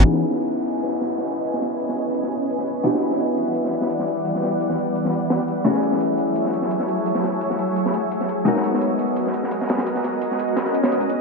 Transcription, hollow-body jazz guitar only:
X:1
M:4/4
L:1/8
Q:1/4=171
K:C#m
V:1 name="Hollow-body jazz guitar"
[E,B,CDEG]8- | [E,B,CDEG]8 | [B,=DEF=G]8- | [B,=DEF=G]8 |
[A,CEFG]8- | [A,CEFG]8 | [G,B,DF^A]8- | [G,B,DF^A]8 |]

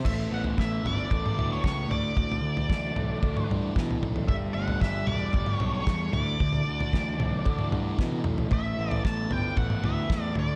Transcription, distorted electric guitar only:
X:1
M:4/4
L:1/8
Q:1/4=114
K:D
V:1 name="Distorted electric guitar"
A, B, A, B, A E A, D, | D, A, E, A, A D E, A, | G, A, G, A, G D G, D, | D, A, E, A, A D E, A, |
A, B, A, B, A E A, D, |]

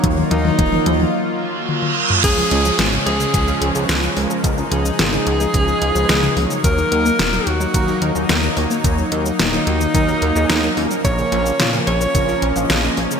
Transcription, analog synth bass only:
X:1
M:4/4
L:1/16
Q:1/4=109
K:Ebm
V:1 name="Analog synth bass" clef=bass
E,, z E,, z E,,, z E,, z8 z | D,, z D,, z A,,, z D,, z D,, z D,, D,, D,, z D,, z | D,, z D,, z A,,, z D,, z D,, z D,, D,, D,, z D,, z | E,, z E,, z E,,, z E,, z E,, z E,, E,, E,, z E,, z |
E,, z E,, z E,,, z E,, z E,, z E,, E,, E,, z E,, z | B,,, z B,,, z B,, z B,,, z B,,, z B,,, B,,, B,,, z B,,, z |]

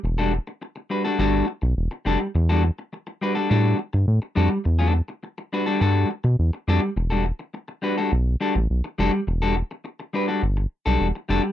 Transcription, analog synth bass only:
X:1
M:4/4
L:1/16
Q:1/4=104
K:Em
V:1 name="Analog synth bass" clef=bass
E,,,3 z4 z G,,,2 z B,,, E,,, z =F,,, z | E,,3 z4 z A,,2 z G,, A,, z =F,, z | E,,3 z4 z G,,2 z B,, E,, z =F,, z | E,,,3 z4 z B,,,2 z A,,, B,,, z =F,,, z |
E,,,3 z4 z G,,,2 z B,,, E,,, z =F,,, z |]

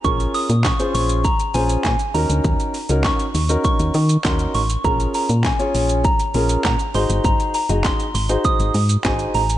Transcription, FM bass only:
X:1
M:4/4
L:1/16
Q:1/4=100
K:Bbm
V:1 name="FM bass" clef=bass
B,,,2 z B,,2 z B,,,3 z B,,,2 B,, z E,, =D,, | E,, z2 D,,2 z E,,2 z E,, E,2 E,,2 =A,,,2 | B,,,2 z B,,2 z B,,,3 z B,,,2 B,, z A,,, =G,,, | A,,, z2 G,,,2 z A,,,2 z A,,, A,,2 A,,,2 =A,,,2 |]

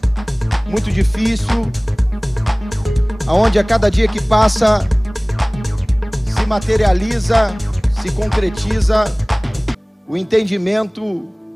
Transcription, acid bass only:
X:1
M:4/4
L:1/16
Q:"Swing 16ths" 1/4=123
K:Alyd
V:1 name="Acid bass" clef=bass
G,, G, z A,, z G, G,, F,, G,, G, G,, G,, G, G,, G,, G,, | G,, G, z A,, z G, G,, F,, G,, G, z A,, z G, G,, F,, | G,, G, z A,, z G, G,, F,, G,, G, z A,, z G, G,, F,, | G,, G, z A,, z G, G,, F,, G,, G, z A,, z G, G,, F,, |
G,, G, z A,, z G, G,, F,, G,, G, G,, G,, G,, G,, F, B,, |]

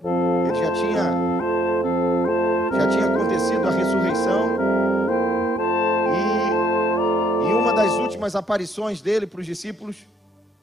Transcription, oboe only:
X:1
M:6/8
L:1/8
Q:3/8=44
K:F
V:1 name="Oboe"
A c A c A c | B c B c B c | c3 d3 |]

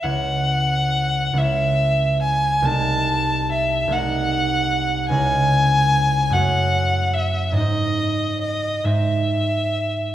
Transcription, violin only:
X:1
M:6/8
L:1/8
Q:3/8=47
K:C#m
V:1 name="Violin"
f3 e2 g | a2 e _g3 | g3 f2 e | d2 d e3 |]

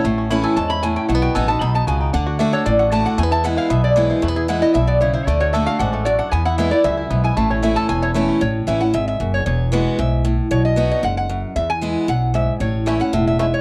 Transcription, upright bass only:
X:1
M:4/4
L:1/8
Q:1/4=230
K:A
V:1 name="Upright bass" clef=bass
A,,,4 E,,4 | B,,,2 A,,,2 B,,,2 C,,2 | D,,4 A,,,4 | E,,4 B,,,4 |
E,,4 B,,,4 | D,,4 A,,,4 | E,,4 C,,2 B,,,2 | A,,,4 E,,,4 |
A,,,2 A,,,2 G,,,2 F,,,2 | E,,,4 B,,,4 | B,,,4 F,,,4 | E,,4 B,,,4 |
A,,,4 E,,,4 |]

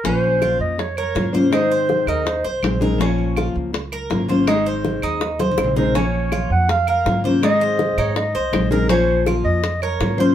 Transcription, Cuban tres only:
X:1
M:4/4
L:1/8
Q:1/4=163
K:Bbm
V:1 name="Cuban tres"
D2 F z2 B2 c | E c2 E2 c2 B | D2 F z2 B2 c | E c2 E2 c2 B |
D2 F z2 B2 c | E c2 E2 c2 B | D2 F z2 B2 c |]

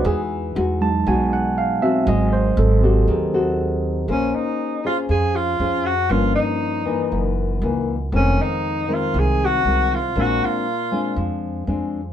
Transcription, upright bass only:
X:1
M:4/4
L:1/8
Q:1/4=119
K:G#phr
V:1 name="Upright bass" clef=bass
E,,2 E,,2 B,,,4 | G,,,2 G,,,2 D,,4 | [K:Bbm] B,,, z3 F,,2 F,,2 | =G,,, z3 _G,,,2 D,,2 |
F,,, z3 C,,2 C,,2 | B,,, z3 F,,2 F,,2 |]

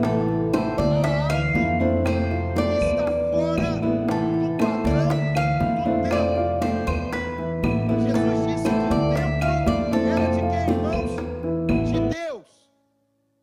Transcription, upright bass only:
X:1
M:4/4
L:1/8
Q:1/4=118
K:Am
V:1 name="Upright bass" clef=bass
A,,,3 D,,3 F,,2- | F,,3 E,,3 A,,,2- | A,,,3 D,,3 F,,2- | F,,3 E,,3 A,,,2- |
A,,,3 D,,3 F,,2- | F,,3 E,,3 A,,,2 |]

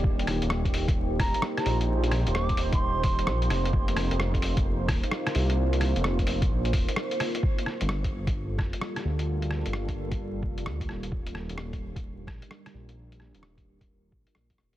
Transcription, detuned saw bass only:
X:1
M:4/4
L:1/16
Q:"Swing 16ths" 1/4=130
K:Gm
V:1 name="Detuned saw bass" clef=bass
E,,,3 E,,,6- E,,, E,,, z3 B,,,2- | B,,,3 E,,,6- E,,, E,,,2 B,,,2 F,,,2- | F,,,3 F,,,6- F,,, E,,, z3 C,,2- | C,,3 F,,,4- F,,, B,,,2 E,,, z4 z |
z3 G,,,6- G,,, F,,, z3 D,,2- | D,,3 G,,,6- G,,, F,,,2 D,,2 E,,,2- | E,,,3 E,,,6- E,,, B,,, z3 B,,,2- | B,,,3 E,,,6- E,,, B,,, z B,,,2 E,,,2 |]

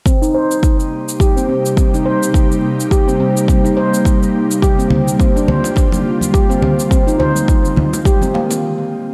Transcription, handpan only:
X:1
M:4/4
L:1/16
Q:"Swing 16ths" 1/4=105
K:Cm
V:1 name="Handpan"
C E c4 z2 G C C2 C E c2- | c2 z2 G C C2 C E c4 z2 | G C C2 C D c4 z2 G C C2 | C E c4 z2 G C B, z4 z |]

